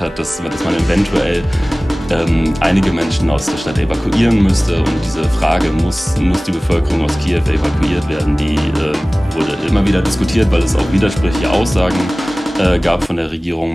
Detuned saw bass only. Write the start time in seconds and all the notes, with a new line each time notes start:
0.79 E1
1.53 E1
2.27 E1
3.20 A1
3.75 A1
4.49 A1
5.24 A1
6.16 D2
6.71 D2
7.46 D2
8.20 D2
9.12 G2
9.68 B1
10.42 B1
11.16 B1
12.64 E1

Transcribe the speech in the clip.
hat, dass, dass man eventuell ähm, einige Menschen aus der Stadt evakuieren müsste. Und diese Frage, muss, muss die Bevölkerung aus Kiew evakuiert werden, die äh, wurde immer wieder diskutiert, weil es auch widersprüchliche Aussagen äh, gab von der Regierung.